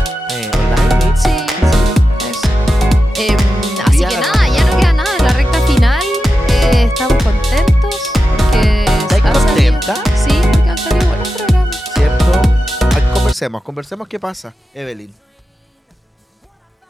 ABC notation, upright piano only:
X:1
M:4/4
L:1/16
Q:"Swing 16ths" 1/4=126
K:G#m
V:1 name="Upright piano"
z4 [D,DFAd] z [D,DFAd] [D,DFAf] z2 [D,DFAf] z2 [D,DFAc] [G,DFAd] z | z4 [G,FGBd] z [G,FGBd] [G,FGBf] z3 [G,FGBd]3 z2 | z4 [B,FABd] z [B,FABd] [B,FABf] z3 [B,FABd]4- [B,FABd] | z4 [E,EGBc] z [E,EGBc] [E,EGBe] z3 [E,EGBc]4- [E,EGBc] |
z4 [D,DFAd] z [D,DFAd] [D,DFAf] z2 [D,DFAf] z2 [D,DFAc] [G,DFAd] z | z4 [G,FGBd] z [G,FGBd] [G,FGBf] z3 [G,FGBd]3 z2 | z4 [B,FABd] z [B,FABd] [B,FABf] z3 [B,FABd]4- [B,FABd] |]